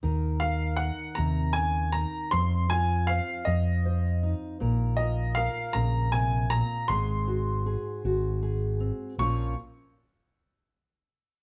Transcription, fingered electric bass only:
X:1
M:6/8
L:1/8
Q:3/8=52
K:Bbm
V:1 name="Fingered electric bass" clef=bass
E,,3 E,,3 | F,,3 F,,3 | B,,,3 B,,,3 | A,,,3 A,,,3 |
B,,, z4 z |]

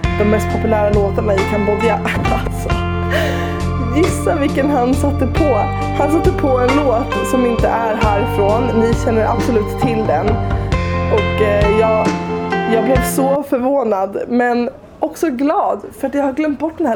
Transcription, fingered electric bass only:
X:1
M:6/8
L:1/8
Q:3/8=45
K:F
V:1 name="Fingered electric bass" clef=bass
F,,,2 F,,,3 G,,, | F,,,2 F,,,3 F,,, | G,,,2 G,,,3 F,,, | G,,,2 G,,,3 G,,, |
F,,,6 |]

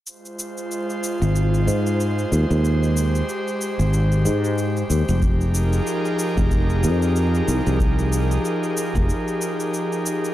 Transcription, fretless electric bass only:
X:1
M:4/4
L:1/16
Q:"Swing 16ths" 1/4=93
K:Ab
V:1 name="Fretless electric bass" clef=bass
z6 z A,,,3 A,,3 z E,, E,,- | E,,3 z4 A,,,3 A,,3 z E,, F,,,- | F,,,3 z4 F,,,3 F,,3 z C,, C,,- | C,,3 z4 F,,, z8 |]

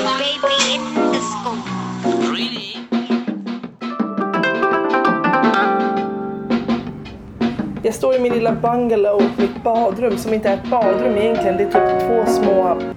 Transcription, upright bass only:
X:1
M:4/4
L:1/8
Q:"Swing" 1/4=111
K:Ebm
V:1 name="Upright bass" clef=bass
F,,2 E,,2 B,,,2 C,,2 | E,, z6 z | z8 | z8 |
z8 | E,,2 F,,2 G,,2 A,,2 |]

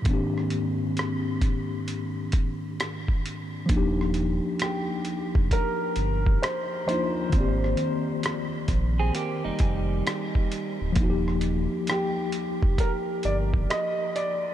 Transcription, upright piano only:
X:1
M:4/4
L:1/8
Q:"Swing 16ths" 1/4=66
K:Eb
V:1 name="Upright piano"
z8 | z2 G2 B2 c c- | c2 z6 | z2 G2 B d e d |]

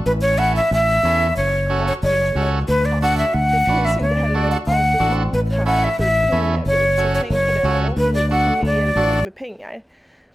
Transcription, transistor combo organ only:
X:1
M:4/4
L:1/8
Q:1/4=182
K:D
V:1 name="Transistor combo organ"
z2 [CEA] z3 [CEA] z | z2 [CFA] z3 [CFA] z | z2 [DFA] z3 [DFB] z | z2 [DFA] z3 [DFA] z |
z2 [CEA] z3 [CEA] z | z2 [CFA] z3 [CFA] z | z2 [DFA] z3 [DFA] z |]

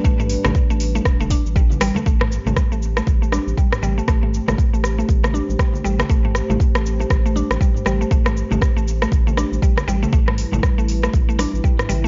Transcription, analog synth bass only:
X:1
M:4/4
L:1/16
Q:"Swing 16ths" 1/4=119
K:Am
V:1 name="Analog synth bass" clef=bass
A,,,2 z A,,, z A,,,2 z E,,,2 z A,,,2 z A,,, z | A,,,2 z A,,, z A,,,2 z A,,,2 z A,,, z2 A,,, z | A,,,2 z A,,, z A,,,2 z A,,,2 z A,,, z2 A,,, z | A,,,2 z A,,, z A,,,2 z A,,,2 z A,,, z2 A,,, z |
A,,,2 z A,,, z A,,,2 z A,,,2 z A,,, z2 A,,, z | A,,,2 z A,,, z A,,,2 z A,,,2 z A,,, z2 A,,, z |]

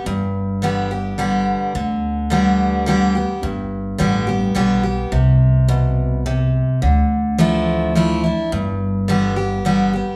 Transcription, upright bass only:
X:1
M:3/4
L:1/8
Q:1/4=106
K:Gmix
V:1 name="Upright bass" clef=bass
G,,,6 | D,,6 | G,,,2 A,,,2 B,,,2 | C,,6 |
D,,6 | G,,,6 |]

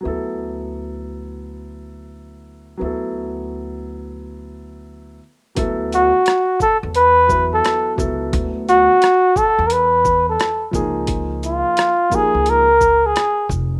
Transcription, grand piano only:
X:1
M:4/4
L:1/8
Q:"Swing 16ths" 1/4=87
K:D
V:1 name="Grand piano"
[F,B,EA]8 | [F,B,EA]6- [F,B,EA] z | [F,B,EA] z4 [F,B,EB]2 [F,B,EA]- | [F,B,EA]2 z4 z [^E,_B,^D^G]- |
[^E,_B,^D^G]2 z [E,B,D=G^G] z4 |]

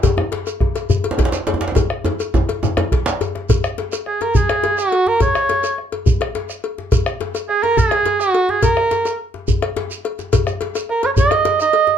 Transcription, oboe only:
X:1
M:12/8
L:1/8
Q:3/8=140
K:G#dor
V:1 name="Oboe"
z12 | z12 | z4 G A G3 F2 A | c4 z8 |
z4 G A G3 F2 G | A4 z8 | z4 A c d3 d3 |]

